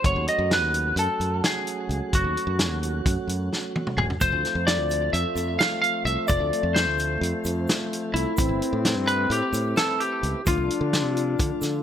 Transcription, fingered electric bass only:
0.04 0.14 F#1 medium
0.16 0.26 D#2 medium
0.39 0.62 F#2 medium
0.62 0.92 D#2 medium
0.96 1.07 F#2 medium
1.20 1.40 F#2 medium
1.89 1.99 C#2 medium
2.13 2.23 F#1 medium
2.24 2.34 D#2 medium
2.47 2.69 F#2 medium
2.69 3.01 D#2 medium
3.06 3.16 F#2 loud
3.28 3.48 F#2 medium
3.97 4.08 E1 medium
4.21 4.31 F1 medium
4.32 4.43 D2 medium
4.55 4.78 F2 medium
4.78 5.09 D2 medium
5.13 5.24 F2 loud
5.35 5.56 F2 medium
6.05 6.16 C2 medium
6.30 6.39 F1 medium
6.39 6.50 D2 medium
6.63 6.86 F2 medium
6.86 7.18 D2 medium
7.21 7.32 F2 loud
7.45 7.66 F2 medium
8.14 8.24 C2 medium
8.38 8.48 A1 medium
8.49 8.60 G1 medium
8.73 8.95 A2 medium
8.95 9.26 G2 medium
9.30 9.40 A2 loud
9.53 9.74 A2 medium
10.23 10.33 C#2 medium
10.47 10.57 D2 medium
10.57 10.68 C2 medium
10.81 11.04 D3 medium
11.04 11.34 C3 medium
11.40 11.49 D3 loud
11.62 11.82 D3 medium

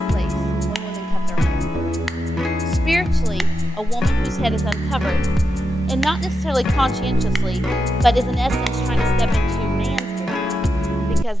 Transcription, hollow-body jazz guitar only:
0.00 1.36 F#3 medium
0.00 1.37 A3 medium
0.00 1.38 C#4 medium
0.00 1.39 E4 medium
0.00 1.40 G#4 medium
1.38 2.35 E3 medium
1.38 2.36 B3 medium
1.42 2.37 C#4 medium
1.42 2.38 D#4 medium
1.42 2.39 G#4 medium
2.37 3.69 E3 medium
2.37 3.70 B3 medium
2.37 3.71 C#4 medium
2.43 3.72 D#4 medium
2.43 3.73 G#4 medium
4.02 4.99 F#3 medium
4.02 5.00 B3 medium
4.06 5.01 C#4 medium
4.06 5.02 D4 medium
4.10 5.03 A4 medium
5.01 6.64 F#3 medium
5.01 6.65 B3 medium
5.01 6.66 C#4 medium
5.07 6.67 D4 medium
5.07 6.68 A4 medium
6.65 7.63 F#3 medium
6.65 7.64 A#3 medium
6.70 7.65 B3 medium
6.70 7.66 D#4 medium
6.70 7.67 G#4 medium
7.64 8.46 F#3 medium
7.64 8.47 A#3 medium
7.64 8.48 B3 medium
7.70 8.49 D#4 medium
7.70 8.50 G#4 medium
8.50 8.95 F#3 medium
8.50 8.96 A#3 medium
8.50 8.96 B3 medium
8.50 8.97 D#4 medium
8.54 8.97 A#4 medium
8.97 9.27 F#3 medium
8.97 9.28 A#3 medium
8.97 9.29 B3 medium
8.97 9.29 D#4 medium
8.97 9.30 A#4 medium
9.28 10.26 F#3 medium
9.28 10.27 A3 medium
9.32 10.28 C#4 medium
9.32 10.29 E4 medium
9.36 10.30 G#4 medium
10.27 11.22 F#3 medium
10.27 11.22 A3 medium
10.27 11.22 C#4 medium
10.33 11.22 E4 medium
10.33 11.22 G#4 medium

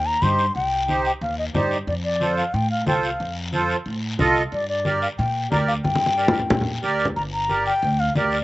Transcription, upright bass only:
0.00 0.15 D#2 loud
0.22 0.49 G2 medium
0.55 1.08 C2 medium
1.21 1.48 D#2 loud
1.55 1.81 G2 medium
1.87 2.40 F2 medium
2.54 2.80 A2 loud
2.87 3.13 C2 medium
3.20 3.73 F2 medium
3.86 4.12 A2 medium
4.19 4.46 C2 medium
4.52 5.05 G2 medium
5.19 5.45 A#2 loud
5.52 5.78 D2 medium
5.85 6.37 G2 medium
6.51 6.77 A#2 loud
6.84 7.10 D2 medium
7.16 7.69 G1 medium
7.83 8.09 D2 loud
8.16 8.42 D2 medium

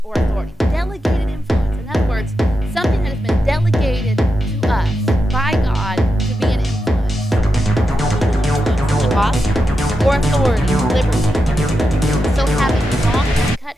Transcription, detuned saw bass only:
7.43 7.51 G#1 medium
7.54 7.62 G#1 loud
7.66 7.73 G#1 medium
7.88 7.96 G#1 medium
7.99 8.07 G#1 loud
8.10 8.18 G#1 medium
8.33 8.40 G#1 medium
8.44 8.52 G#1 medium
8.55 8.63 G#1 medium
8.78 8.85 G#1 medium
8.89 8.96 G#1 loud
9.00 9.07 G#1 medium
9.22 9.30 G#1 medium
9.33 9.41 G#1 loud
9.45 9.52 G#1 medium
9.67 9.75 D#1 medium
9.78 9.86 D#1 loud
9.90 9.97 D#1 medium
10.12 10.19 G#1 medium
10.23 10.31 G#1 loud
10.34 10.42 G#1 medium
10.57 10.64 B1 medium
10.68 10.75 B1 loud
10.79 10.87 B1 medium
11.01 11.09 G#1 medium
11.12 11.20 G#1 loud
11.24 11.31 G#1 medium
11.46 11.54 G#1 medium
11.57 11.65 G#1 loud
11.69 11.76 G#1 medium
11.91 11.99 G#1 medium
12.02 12.10 G#1 loud
12.13 12.21 G#1 medium
12.36 12.43 G#1 medium
12.47 12.55 G#1 medium
12.58 12.66 G#1 medium
12.81 12.88 G#1 medium
12.91 12.99 G#1 medium
13.03 13.10 G#1 medium
13.25 13.33 D#1 medium
13.36 13.44 D#1 loud
13.48 13.55 D#1 medium

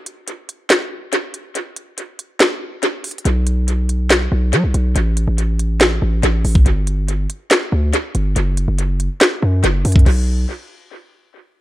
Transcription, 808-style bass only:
3.25 4.28 B1 loud
4.32 4.55 B1 loud
4.53 4.65 F#3 loud
4.64 4.74 B1 loud
4.74 4.95 B1 loud
4.96 5.26 A1 loud
5.28 5.99 A1 loud
6.02 6.22 A1 loud
6.23 6.44 A1 loud
6.45 6.65 A1 loud
6.66 7.27 G1 loud
7.72 7.93 D2 loud
8.15 8.35 G1 loud
8.36 8.67 F#1 loud
8.68 9.09 F#1 loud
9.42 9.63 F#2 loud
9.64 9.84 F#1 loud
9.85 10.05 F#2 loud
10.06 10.46 B1 loud

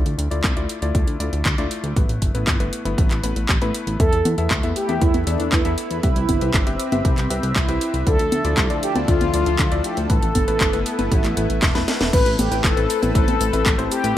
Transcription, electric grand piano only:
0.00 0.28 A3 medium
0.00 0.28 E4 medium
0.00 0.28 F4 medium
0.00 0.28 D5 medium
0.31 0.53 A3 medium
0.31 0.53 E4 medium
0.31 0.53 F4 medium
0.31 0.53 D5 loud
0.56 0.79 A3 medium
0.56 0.79 E4 medium
0.56 0.79 F4 medium
0.56 0.79 D5 loud
0.82 1.17 A3 medium
0.82 1.17 E4 medium
0.82 1.17 F4 medium
0.82 1.17 D5 loud
1.20 1.41 A3 medium
1.20 1.41 E4 medium
1.20 1.41 F4 medium
1.20 1.41 D5 medium
1.58 1.93 A3 loud
1.58 1.93 E4 medium
1.58 1.93 F4 medium
1.58 1.93 D5 loud
1.96 2.32 A3 medium
1.96 2.31 B3 medium
1.96 2.31 E4 medium
1.96 2.31 B4 medium
2.34 2.57 A3 medium
2.34 2.57 B3 medium
2.34 2.57 E4 medium
2.34 2.57 B4 medium
2.60 2.82 A3 medium
2.60 2.82 B3 medium
2.60 2.82 E4 medium
2.60 2.82 B4 medium
2.85 3.20 A3 medium
2.85 3.20 B3 medium
2.85 3.20 E4 medium
2.85 3.20 B4 loud
3.24 3.45 A3 medium
3.24 3.45 B3 medium
3.24 3.45 E4 medium
3.24 3.45 B4 loud
3.62 3.97 A3 loud
3.62 3.97 B3 medium
3.62 3.97 E4 medium
3.62 3.97 B4 loud
4.00 4.35 B3 medium
4.00 4.35 E4 medium
4.00 4.35 A4 medium
4.00 4.35 E5 medium
4.38 4.60 B3 medium
4.38 4.60 E4 medium
4.38 4.60 A4 medium
4.38 4.60 E5 loud
4.63 4.86 B3 medium
4.63 4.86 E4 medium
4.63 4.86 A4 medium
4.63 4.86 E5 medium
4.89 5.24 B3 medium
4.89 5.24 E4 medium
4.89 5.24 A4 medium
4.89 5.24 E5 loud
5.27 5.48 B3 medium
5.27 5.48 E4 medium
5.27 5.48 A4 medium
5.27 5.48 E5 medium
5.65 6.00 B3 loud
5.65 6.00 E4 medium
5.65 6.00 A4 medium
5.65 6.00 E5 loud
6.03 6.38 C4 medium
6.03 6.38 G4 medium
6.03 6.38 B4 medium
6.03 6.38 E5 medium
6.41 6.64 C4 medium
6.41 6.64 G4 medium
6.41 6.64 B4 medium
6.41 6.64 E5 medium
6.67 6.89 C4 medium
6.67 6.89 G4 medium
6.67 6.89 B4 medium
6.67 6.89 E5 loud
6.92 7.27 C4 medium
6.92 7.27 G4 medium
6.92 7.27 B4 medium
6.92 7.27 E5 loud
7.30 7.51 C4 medium
7.30 7.51 G4 medium
7.30 7.51 B4 medium
7.30 7.52 E5 loud
7.68 8.03 C4 loud
7.68 8.03 G4 medium
7.68 8.03 B4 medium
7.68 8.03 E5 loud
8.06 8.42 A3 medium
8.06 8.42 E4 medium
8.06 8.42 F4 medium
8.06 8.42 D5 medium
8.45 8.67 A3 medium
8.45 8.67 E4 medium
8.45 8.67 F4 medium
8.45 8.67 D5 loud
8.70 8.92 A3 medium
8.70 8.92 E4 medium
8.70 8.92 F4 medium
8.70 8.92 D5 loud
8.95 9.31 A3 medium
8.95 9.31 E4 medium
8.95 9.31 F4 medium
8.95 9.31 D5 loud
9.34 9.55 A3 medium
9.34 9.55 E4 medium
9.34 9.55 F4 medium
9.34 9.55 D5 medium
9.71 10.07 A3 loud
9.71 10.07 E4 medium
9.71 10.07 F4 medium
9.71 10.07 D5 loud
10.10 10.45 A3 medium
10.10 10.45 B3 medium
10.10 10.45 E4 medium
10.10 10.45 B4 medium
10.48 10.70 A3 medium
10.48 10.70 B3 medium
10.48 10.70 E4 medium
10.48 10.70 B4 medium
10.73 10.96 A3 medium
10.73 10.96 B3 medium
10.73 10.96 E4 medium
10.73 10.96 B4 loud
10.99 11.34 A3 medium
10.99 11.34 B3 medium
10.99 11.34 E4 medium
10.99 11.34 B4 loud
11.37 11.58 A3 medium
11.37 11.58 B3 medium
11.37 11.58 E4 medium
11.37 11.58 B4 loud
11.75 12.10 A3 loud
11.75 12.10 B3 loud
11.75 12.10 E4 medium
11.75 12.10 B4 loud
12.13 12.48 A3 medium
12.13 12.48 C4 medium
12.13 12.48 E4 medium
12.13 12.48 B4 medium
12.51 12.74 A3 medium
12.51 12.74 C4 medium
12.51 12.74 E4 medium
12.51 12.74 B4 medium
12.77 12.99 A3 medium
12.77 12.99 C4 medium
12.77 12.99 E4 medium
12.77 12.99 B4 loud
13.02 13.37 A3 medium
13.02 13.37 C4 medium
13.02 13.37 E4 medium
13.02 13.37 B4 loud
13.53 13.75 A3 medium
13.53 13.75 C4 medium
13.53 13.75 E4 medium
13.53 13.75 B4 loud
13.78 14.01 A3 medium
13.78 14.01 C4 medium
13.78 14.01 E4 medium
13.78 14.01 C5 loud
14.04 14.14 A3 medium
14.04 14.14 C4 medium
14.04 14.14 E4 medium
14.04 14.14 B4 loud

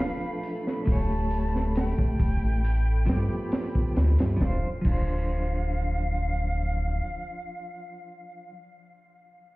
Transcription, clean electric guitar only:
0.00 0.82 F3 loud
0.00 0.84 D4 medium
0.00 0.85 B4 loud
0.86 2.61 A3 loud
0.86 2.63 G4 medium
0.92 2.64 C#5 loud
3.06 4.35 F3 loud
3.06 4.36 B3 medium
3.13 4.38 G4 loud
4.37 4.64 F3 medium
4.41 4.67 D4 medium
4.46 4.69 C5 medium
4.81 8.51 F3 medium
4.87 8.56 D4 medium
4.91 8.61 C5 medium

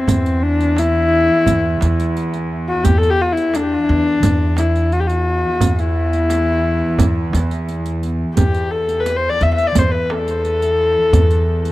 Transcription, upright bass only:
0.08 1.28 E2 medium
1.47 1.76 E2 medium
1.82 2.71 E2 medium
2.85 3.75 E2 medium
3.89 4.19 E2 medium
4.24 5.43 E2 medium
5.61 6.81 E2 medium
6.99 7.29 E2 medium
7.33 8.23 E2 medium
8.38 9.27 E2 medium
9.41 9.71 E2 medium
9.75 10.95 E2 medium
11.13 11.71 E2 medium

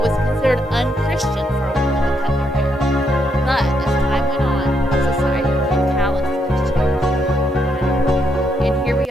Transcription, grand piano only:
0.00 0.14 G#2 medium
0.00 0.17 D#4 loud
0.00 0.17 G#4 medium
0.00 0.18 A#4 medium
0.00 0.18 C5 loud
0.00 1.24 D#5 loud
0.17 0.34 D#4 medium
0.17 0.34 G#4 medium
0.17 0.35 A#4 medium
0.17 0.35 C5 medium
0.43 0.60 D#4 medium
0.43 0.61 G#4 medium
0.43 0.61 A#4 medium
0.43 0.61 C5 medium
0.70 0.87 D#4 medium
0.70 0.87 G#4 medium
0.70 0.87 A#4 medium
0.70 0.87 C5 medium
0.96 1.13 D#4 loud
0.96 1.13 G#4 medium
0.96 1.13 A#4 medium
0.96 1.14 C5 loud
1.22 1.39 D#4 loud
1.22 1.40 G#4 medium
1.22 1.40 A#4 medium
1.22 1.40 D#5 loud
1.48 1.66 D#4 medium
1.48 1.66 G#4 medium
1.48 1.66 A#4 medium
1.48 1.66 C5 medium
1.74 2.50 C#3 medium
1.74 1.92 C#4 loud
1.74 1.92 F4 medium
1.74 1.92 G#4 loud
1.74 1.92 C#5 loud
2.01 2.18 C#4 medium
2.01 2.18 F4 medium
2.01 2.19 G#4 medium
2.01 2.19 C#5 medium
2.27 2.45 C#4 medium
2.27 2.45 F4 medium
2.27 2.45 G#4 medium
2.27 2.45 C#5 medium
2.54 2.71 C#4 medium
2.54 2.71 F4 medium
2.54 2.71 G#4 medium
2.54 2.71 D#5 medium
2.80 2.97 C#4 loud
2.80 2.97 F4 loud
2.80 2.98 G#4 loud
2.80 2.98 C#5 loud
3.06 3.23 C#4 medium
3.06 3.24 F4 medium
3.06 3.24 G#4 medium
3.06 3.24 C5 medium
3.32 3.50 C#4 medium
3.32 3.50 F4 medium
3.32 3.50 G#4 medium
3.32 3.50 C#5 medium
3.59 3.76 C#4 medium
3.59 3.77 F4 medium
3.59 3.77 G#4 medium
3.59 3.77 C#5 loud
3.86 4.61 C#3 medium
3.86 4.03 C#4 loud
3.86 4.03 F4 loud
3.86 4.03 G#4 loud
3.86 4.03 C#5 loud
4.12 4.29 C#4 medium
4.12 4.29 F4 medium
4.12 4.29 G#4 medium
4.12 4.30 C#5 medium
4.38 4.55 C#4 medium
4.38 4.55 F4 medium
4.38 4.56 G#4 medium
4.38 4.56 C5 medium
4.65 4.82 C#4 medium
4.65 4.82 F4 medium
4.65 4.82 G#4 medium
4.65 4.82 C5 loud
4.65 4.90 A#5 medium
4.91 5.08 C#4 loud
4.91 5.08 F4 loud
4.91 5.08 G#4 loud
4.91 5.09 C5 loud
4.91 5.04 G#5 medium
5.05 5.42 F5 medium
5.17 5.34 C#4 medium
5.17 5.34 F4 medium
5.17 5.35 G#4 medium
5.17 5.35 C#5 medium
5.44 5.61 C#4 medium
5.44 5.61 F4 medium
5.44 5.61 G#4 medium
5.44 5.61 D#5 loud
5.44 5.69 F5 medium
5.70 6.46 C#3 medium
5.70 6.12 C#4 medium
5.70 6.13 F#4 medium
5.70 6.13 A#4 medium
5.70 6.13 C#5 loud
5.70 5.95 F#5 medium
6.23 6.39 C#4 medium
6.23 6.40 F#4 medium
6.23 6.40 A#4 medium
6.23 6.40 C#5 medium
6.49 6.66 C#4 medium
6.49 6.66 F#4 medium
6.49 6.66 A#4 medium
6.49 6.66 C5 medium
6.76 6.92 C#4 medium
6.76 6.92 F#4 medium
6.76 6.93 A#4 medium
6.76 6.93 D#5 medium
7.02 7.19 C#4 loud
7.02 7.19 F#4 loud
7.02 7.19 A#4 loud
7.02 7.19 C#5 loud
7.28 7.45 C#4 medium
7.28 7.45 F#4 medium
7.28 7.45 A#4 medium
7.28 7.46 C#5 medium
7.54 7.71 C#4 medium
7.54 7.71 F#4 medium
7.54 7.72 A#4 medium
7.54 7.72 C5 medium
7.81 8.56 C#3 medium
7.81 7.98 C#4 medium
7.81 7.98 F#4 medium
7.81 7.98 A#4 medium
7.81 7.98 C#5 loud
8.07 8.24 C#4 loud
8.07 8.24 F#4 loud
8.07 8.24 A#4 loud
8.07 8.25 C#5 loud
8.33 8.50 C#4 medium
8.33 8.50 F#4 medium
8.33 8.50 A#4 medium
8.33 8.51 C#5 medium
8.59 8.76 C#4 medium
8.59 8.77 F#4 medium
8.59 8.77 A#4 medium
8.59 8.77 C#5 medium
8.86 9.03 C#4 medium
8.86 9.03 F#4 medium
8.86 9.03 A#4 medium
8.86 9.03 C#5 medium

